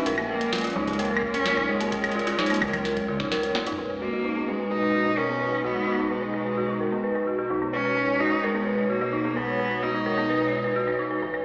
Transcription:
Already playing: C#4 D#5 G#5
0.06 A#1 G#3 A#4, closed hi-hat
0.18 A#3, claves
0.29 A#3 A#4
0.34 F4
0.41 A#4, closed hi-hat
0.53 F4, snare, closed hi-hat
0.55 closed hi-hat
0.58 closed hi-hat
0.61 F4, closed hi-hat
0.64 A#4, closed hi-hat
0.67 closed hi-hat
0.70 C#5, closed hi-hat
0.73 C#2 G#3 D#4, closed hi-hat, low conga
0.87 A#3, closed hi-hat, low conga
0.93 closed hi-hat
0.99 A#3 A#4, closed hi-hat
1.05 closed hi-hat
1.11 A#4
1.17 claves
1.22 A#4, kick
1.34 C#4 A#4, closed hi-hat
1.45 F4, snare, closed hi-hat
1.57 D#4, kick, claves
1.69 G#3 A#4
1.80 A#3, closed hi-hat
1.92 A#4, kick, closed hi-hat
2.04 A#4, closed hi-hat, claves
2.12 F4, closed hi-hat
2.19 closed hi-hat
2.27 F4, closed hi-hat
2.39 D#4, snare, closed hi-hat
2.46 closed hi-hat
2.50 A#3, closed hi-hat, claves
2.54 closed hi-hat
2.56 closed hi-hat
2.62 C#2 A#4, kick, closed hi-hat, claves
2.68 closed hi-hat
2.73 A#4, closed hi-hat, low conga, claves
2.85 A#4, snare, closed hi-hat
2.97 A#4, kick, closed hi-hat
3.08 F4, high tom
3.20 D#4, kick, snare
3.32 A#4, snare, closed hi-hat
3.43 A#4, closed hi-hat
3.55 F1 F4, snare
3.67 F1 D#4, closed hi-hat
3.72 mid tom
3.78 B1 B4
3.86 D#4 B4, claves
4.01 A#3 F#4, closed hi-hat
4.13 F#4
4.25 D#4, closed hi-hat
4.33 B2 B3, claves
4.44 G#3 B4, closed hi-hat, claves
4.52 claves
4.60 B4 D#5
4.71 D#4 B4
4.83 B4, closed hi-hat, claves
4.94 F#4
5.06 D#4, closed hi-hat
5.17 C#4 A#4
5.29 B3, closed hi-hat, claves
5.35 closed hi-hat
5.41 B4, closed hi-hat
5.47 closed hi-hat
5.52 B4, closed hi-hat
5.64 B1 B3 F#4
5.76 F#4, claves
5.87 D#4, closed hi-hat
5.99 B3
6.10 G#3 B4, closed hi-hat
6.22 B4
6.34 B4, claves
6.45 B4
6.57 F#4
6.69 D#4, closed hi-hat
6.80 A#4
6.92 B3, closed hi-hat
7.04 B4
7.15 B4, closed hi-hat, claves
7.27 F#4
7.38 F#4, closed hi-hat
7.46 C#5
7.50 B1 D#4
7.62 B3, claves
7.73 C#4 B4, closed hi-hat
7.85 B4
7.97 B4, closed hi-hat
8.08 B4, claves
8.20 D#4 F#4, closed hi-hat
8.22 closed hi-hat
8.25 closed hi-hat
8.27 closed hi-hat
8.29 D#4, closed hi-hat
8.43 G#3 A#4
8.55 B3, closed hi-hat, claves
8.59 closed hi-hat
8.63 B4, closed hi-hat
8.66 closed hi-hat
8.70 closed hi-hat
8.74 closed hi-hat
8.78 B4, closed hi-hat
8.90 A#3 F#4
9.01 F#4, closed hi-hat, claves
9.13 D#4
9.25 B3, closed hi-hat
9.36 B1 B3 B4
9.48 B4, claves
9.54 claves
9.59 B4, closed hi-hat, claves
9.62 closed hi-hat, claves
9.71 B4
9.83 D#4 F#4, closed hi-hat
9.94 D#4, claves
10.06 A#4, closed hi-hat, claves
10.18 B3, claves
10.29 B4
10.41 B4, closed hi-hat
10.53 F4
10.64 B4, closed hi-hat
10.76 F#4
10.87 B4, claves
10.90 claves
10.92 claves
10.94 claves
10.99 D#4
11.05 closed hi-hat
11.11 B4
11.22 A1 A3 B4
11.31 C#4 B4, claves

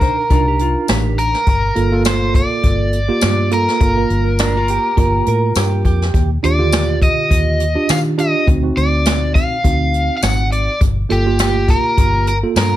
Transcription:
Already playing: D4 D#4 A#4
0.01 C5, kick, closed hi-hat
0.18 A#4
0.30 C2 D4 D#4 F4 A#4, kick, closed hi-hat
0.48 G4
0.59 F4, closed hi-hat
0.88 A1 G4, snare, closed hi-hat, tambourine
1.18 A#4, closed hi-hat
1.34 snare
1.46 G1, kick, closed hi-hat
1.75 G1 A#3 F4 A4, closed hi-hat
1.92 A#3 F4 A4
2.05 C5, snare, closed hi-hat, tambourine
2.34 D5, kick, closed hi-hat
2.63 G1, kick, closed hi-hat
2.93 closed hi-hat
3.08 A#3 F4 G4
3.21 G2, snare, closed hi-hat, tambourine
3.51 A#3 F4 A4 A#4, closed hi-hat
3.68 snare
3.80 G1 A#3 F4 A4, kick, closed hi-hat
3.97 A#3 F4 A#4
4.10 G1, closed hi-hat
4.39 D4, snare, closed hi-hat, tambourine
4.57 F4
4.68 G4, closed hi-hat
4.97 G1 A#3 F4 A#4, kick, closed hi-hat
5.26 A2 A#4, closed hi-hat
5.55 G2 G4, snare, closed hi-hat, tambourine
5.85 F2 G4, kick, closed hi-hat
6.02 snare
6.14 D#2, kick, closed hi-hat
6.43 D#2 D4 F4 G4 D5, closed hi-hat
6.58 D3 F4 G4
6.72 snare, closed hi-hat, tambourine
7.02 D#5, kick, closed hi-hat
7.31 D#2, kick, closed hi-hat
7.60 closed hi-hat
7.75 D4 F4 G4
7.89 D#3 F5, snare, closed hi-hat, tambourine
8.18 D4 F4 G4 D#5, closed hi-hat
8.47 D2 C4 D#4 F#4, kick, closed hi-hat
8.63 C4 D#4 F#4
8.77 D2 D5, closed hi-hat
9.06 snare, closed hi-hat, tambourine
9.35 F5, kick, closed hi-hat
9.64 D2 C4 D#4 F#4, kick, closed hi-hat
9.94 closed hi-hat
10.17 F5
10.22 G#1 F#5, snare, closed hi-hat, tambourine
10.52 D5, closed hi-hat
10.81 G1, kick, closed hi-hat
11.09 G1 A#3 F4 G4 A4, closed hi-hat
11.26 A#3 F4 G4
11.39 G4, snare, closed hi-hat, tambourine
11.68 A#4, kick, closed hi-hat
11.97 G1, kick, closed hi-hat
12.27 A#4, closed hi-hat
12.43 A#3 F4 A4
12.56 G2 A#4, snare, closed hi-hat, tambourine

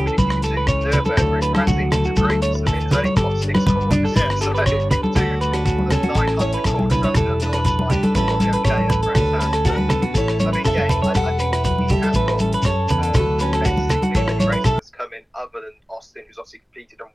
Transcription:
Already playing: E3 C#4 A4
0.07 A4, shekere
0.18 C#2 A3 B4, kick, high conga, shekere
0.31 cross-stick
0.42 A4, closed hi-hat, shekere
0.57 B4
0.67 C#4 C#5, kick, cross-stick, shekere
0.81 shekere
0.92 B4, closed hi-hat, low conga, shekere
1.05 A4, high conga, shekere
1.17 D2 D3 F#3 A3 E4 F#4 A4, kick, cross-stick, low conga, shekere
1.42 E4 B4, closed hi-hat, shekere
1.55 A4, cross-stick, high conga
1.67 D2 F#3 F#4, kick, low conga, shekere
1.92 E4 A4, cross-stick, closed hi-hat, low conga, shekere
2.05 F#4, shekere
2.16 D2 A3 A4, kick, high conga, shekere
2.30 cross-stick
2.42 A2 A4 C#5, closed hi-hat, shekere
2.55 muted clean electric guitar stroke
2.66 E3 A4, kick, cross-stick, shekere
2.80 shekere
2.91 F#3 B4, closed hi-hat, low conga, shekere
3.04 C#5, high conga, shekere
3.17 G1 G4 A4, muted nylon-string guitar stroke, kick, cross-stick, shekere
3.30 shekere
3.42 D4, closed hi-hat, shekere
3.54 B4, cross-stick, high conga, shekere
3.66 G1 G3 G4 B4, kick, low conga, shekere
3.80 shekere
3.91 D4, closed hi-hat, high conga, low conga, shekere
4.04 A4, shekere
4.16 G1 B3 B4, kick, high conga, shekere
4.30 cross-stick, shekere
4.41 D3 G4 A4, closed hi-hat, shekere
4.55 B4, shekere
4.66 D4 C#5, kick, cross-stick, shekere
4.80 shekere
4.91 B4, closed hi-hat, low conga, shekere
5.03 A4, high conga, shekere
5.15 D2 D3 F#4 A4 D5, kick, cross-stick, closed hi-hat, low conga, shekere
5.41 A3 B4, closed hi-hat, shekere
5.53 D4 F#4 B4, cross-stick, closed hi-hat
5.66 C#3 F#4, kick, closed hi-hat, shekere
5.78 high conga
5.90 B2 C#4 A4, cross-stick, closed hi-hat, low conga, shekere
6.03 F#4, closed hi-hat, high conga
6.15 A1 A2 E4 A4, kick, closed hi-hat, shekere
6.28 cross-stick
6.39 C#4 E4 C#5, closed hi-hat, high conga, shekere
6.53 B4, closed hi-hat
6.64 B1 C#3 A4, kick, cross-stick, closed hi-hat, shekere
6.79 high conga
6.90 D3 E4 B4, closed hi-hat, low conga, shekere
7.03 C#5, closed hi-hat, high conga
7.15 E1 E3 G4 A4, kick, cross-stick, closed hi-hat, low conga, shekere
7.40 D4 E4 B4, closed hi-hat, shekere
7.53 B4, cross-stick, closed hi-hat
7.64 F#3 B4, kick, closed hi-hat, shekere
7.79 high conga
7.89 G3 D4 G4 B4, closed hi-hat, low conga, shekere
8.03 A4, closed hi-hat, high conga
8.15 A1 A2 C#4 E4 A4 B4, kick, closed hi-hat, shekere
8.28 cross-stick
8.40 A4, closed hi-hat, high conga, shekere
8.53 B4, closed hi-hat
8.65 A1 E3 C#4 A4 C#5, kick, cross-stick, closed hi-hat, shekere
8.78 high conga
8.90 B4, closed hi-hat, low conga, shekere
9.03 A4, closed hi-hat
9.14 D2 D3 D4 F#4 A4 B4, kick, cross-stick, closed hi-hat, low conga, shekere
9.39 A3 C#4 A4 B4, closed hi-hat, shekere
9.53 A4, cross-stick, closed hi-hat
9.65 C#3 D4 F#4 B4, kick, closed hi-hat, shekere
9.78 high conga
9.89 B2 A4, cross-stick, closed hi-hat, low conga, shekere
10.02 F#4, closed hi-hat, high conga
10.14 A1 A2 E4 A4 C#5, kick, closed hi-hat, shekere
10.28 cross-stick
10.40 C#4 C#5, closed hi-hat, high conga, shekere
10.53 B4, closed hi-hat
10.64 F1 E3 A4 E5, kick, cross-stick, closed hi-hat, shekere
10.78 high conga
10.89 B4, closed hi-hat, low conga, shekere
11.02 C#5, closed hi-hat, high conga
11.15 E1 E3 G4 A4 B4 F#5, kick, cross-stick, closed hi-hat, shekere
11.39 C#4 B4, closed hi-hat, shekere
11.53 E4 B4, cross-stick, closed hi-hat
11.64 F#3 B4, kick, closed hi-hat, low conga, shekere
11.78 high conga
11.89 G3 G4 A4 E5, kick, closed hi-hat, low conga, shekere
12.03 A4, closed hi-hat, high conga
12.14 A1 A2 E3 C#4 B4, muted nylon-string guitar stroke, kick, closed hi-hat, shekere
12.18 A4
12.28 cross-stick
12.38 C#4 A4, closed hi-hat, high conga, shekere
12.52 B4, closed hi-hat
12.62 F#2 E3 C#4 C#5, kick, cross-stick, closed hi-hat, shekere
12.67 A4
12.88 E2 B4, closed hi-hat, low conga, shekere
13.03 A4, closed hi-hat
13.14 D2 D3 F#3 A3 D4 E4 F#4 A4 B4, kick, cross-stick, closed hi-hat, low conga, shekere
13.39 C#4 A4 B4, muted nylon-string guitar stroke, closed hi-hat, shekere
13.53 A4, cross-stick, closed hi-hat
13.64 F#3 D4 F#4 B4, kick, closed hi-hat, shekere
13.77 high conga
13.89 A4, cross-stick, closed hi-hat, low conga, shekere
14.02 F#4, closed hi-hat, high conga
14.15 A1 A2 E4 A4 C#5, kick, closed hi-hat, shekere
14.28 cross-stick
14.40 C#4 C#5, closed hi-hat, high conga, shekere
14.52 B4, closed hi-hat
14.64 B1 C#3 A4 E5, kick, cross-stick, closed hi-hat, shekere

